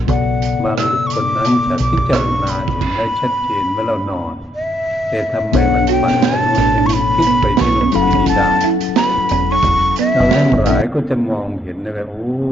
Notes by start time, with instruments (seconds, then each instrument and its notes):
0.07 fingered electric bass B1, tine electric piano B2 C#3 B3 A4 D5, flute F#5, kick, closed hi-hat
0.42 closed hi-hat
0.64 muted fingered electric bass stroke
0.77 flute E6, cross-stick, closed hi-hat
1.07 flute C#6, closed hi-hat
1.12 flute D6
1.45 closed hi-hat
1.67 muted fingered electric bass stroke
1.78 fingered electric bass B1, flute D6, closed hi-hat
1.97 kick
2.13 flute C#6, cross-stick, closed hi-hat
2.47 flute B5, closed hi-hat
2.68 kick, cross-stick
2.81 kick, crash
4.55 flute E5
5.52 fingered electric bass B1, tine electric piano B2 B3 D4 A4 C#5, kick, closed hi-hat
5.57 flute F#5
5.87 hollow-body jazz guitar F#4, closed hi-hat
5.91 flute G5
6.07 muted fingered electric bass stroke, snare
6.22 flute A5, muted hollow-body jazz guitar stroke, snare, closed hi-hat
6.55 fingered electric bass A1, hollow-body jazz guitar D4, snare, closed hi-hat
6.78 hollow-body jazz guitar D4
6.86 flute C#6, closed hi-hat
6.93 flute B5
7.22 closed hi-hat
7.27 hollow-body jazz guitar B3
7.43 kick
7.57 fingered electric bass B1, snare, closed hi-hat
7.61 flute C#6
7.81 hollow-body jazz guitar B3
7.92 fingered electric bass F#1, tine electric piano F#3 C#4 E4 A4 F5, flute B5, muted hollow-body jazz guitar stroke, closed hi-hat
8.02 tine electric piano F#5
8.11 kick, closed hi-hat
8.15 hollow-body jazz guitar C#4
8.26 flute A5, kick, closed hi-hat
8.60 hollow-body jazz guitar E4, closed hi-hat
8.80 closed hi-hat
8.96 flute B5, muted hollow-body jazz guitar stroke, snare, closed hi-hat
9.17 muted fingered electric bass stroke
9.29 fingered electric bass E1, hollow-body jazz guitar C#4, closed hi-hat
9.51 hollow-body jazz guitar C#4, flute C#6
9.63 fingered electric bass E1, kick, closed hi-hat
9.96 hollow-body jazz guitar B3, flute E5, closed hi-hat
10.20 fingered electric bass F#1
10.31 muted hollow-body jazz guitar stroke, snare, closed hi-hat
10.52 fingered electric bass G1, kick
10.66 fingered electric bass A#1, tine electric piano F#3 C#4 E4 A4 F#5, hollow-body jazz guitar A3, flute E5, closed hi-hat